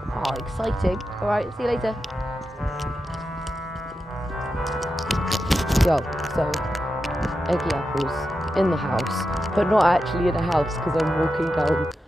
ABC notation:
X:1
M:4/4
L:1/16
Q:1/4=60
K:Ddor
V:1 name="Pipe organ"
B,,2 G,,2 A,,2 B,,2 C,2 D,2 E,4 | z G B2 A2 G2 ^F2 E2 D2 A2 | ^F2 D2 E2 F2 G2 A2 B4 |]
V:2 name="Pipe organ" clef=bass
z16 | [B,,,B,,] [C,,C,] [D,,D,] [E,,E,] [^F,,^F,]2 [E,,E,]2 [D,,D,] [C,,C,] [B,,,B,,] [C,,C,] [D,,D,] [E,,E,] [D,,D,] [C,,C,] | [D,,D,] [E,,E,] [^F,,^F,] [G,,G,] [F,,F,] [E,,E,] [D,,D,] [C,,C,] [B,,,B,,] [A,,,A,,] [B,,,B,,] [C,,C,] [D,,D,]2 [E,,E,]2 |]